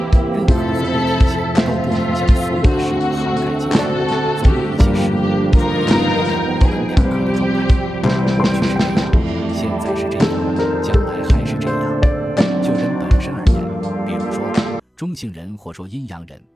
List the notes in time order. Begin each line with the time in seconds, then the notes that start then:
Already playing: C2 C3 E3 A#3 C4 E4 G4 A#4 C5
0.12 kick, closed hi-hat
0.47 F1 F2 F3 A3 C4 E4 A4 C5 E5, kick, closed hi-hat
0.52 A4
0.85 closed hi-hat
1.20 kick, closed hi-hat
1.56 A3 C4 F4 C5 E5, snare, clap, closed hi-hat
1.60 F4
1.92 snare, closed hi-hat
2.28 kick, closed hi-hat
2.63 D2 D3 A3 C4 D4 F#4 C5, kick, closed hi-hat
2.68 F#4
3.01 closed hi-hat
3.37 closed hi-hat
3.71 A3 C4 D4 F#4 A4 C5, clap, closed hi-hat
3.75 D5, snare
4.09 snare, closed hi-hat
4.44 G4, kick, closed hi-hat
4.78 G1 G2 F3 G3 A#3 D4 F4 G4 A#4, kick, closed hi-hat
5.17 closed hi-hat
5.53 D#4 F4 A#4, kick, closed hi-hat
5.87 G1 G2 G3 B3 D#4 F4 A#4, snare, clap, closed hi-hat
5.91 F3 G5
5.96 B3
6.25 snare, closed hi-hat
6.61 kick, closed hi-hat
6.65 G#4
6.97 C2 C3 G3 C4 F4 B4, kick, closed hi-hat
7.01 G4 C5
7.34 closed hi-hat
7.69 kick, closed hi-hat
8.03 C2 C3 G3 C4 E4 C5, clap
8.08 E3, snare
8.26 snare
8.40 C6
8.44 snare
8.62 snare
8.76 G5, snare
8.97 snare
9.12 F2 E3 G3 A3 C4 E4 G4 A5, kick, crash
9.49 closed hi-hat
9.86 G4, closed hi-hat
10.19 F2 D#3 C4 D#4 F4 A4 C5, snare, clap, closed hi-hat
10.56 A#4, snare, closed hi-hat
10.93 A4, kick, closed hi-hat
11.28 A#2 D3 A3 D4 A4 D5, kick, closed hi-hat
11.67 C5, closed hi-hat
12.02 D5, kick, closed hi-hat
12.37 D3 F#3 C4 D4 D#4 F#4 C5 D5, snare, clap, closed hi-hat
12.75 snare, closed hi-hat
13.11 kick, closed hi-hat
13.45 G2 F3 G3 A#3 F4 G4 A4 F5, kick, closed hi-hat
13.83 closed hi-hat
14.20 closed hi-hat
14.55 snare, clap, closed hi-hat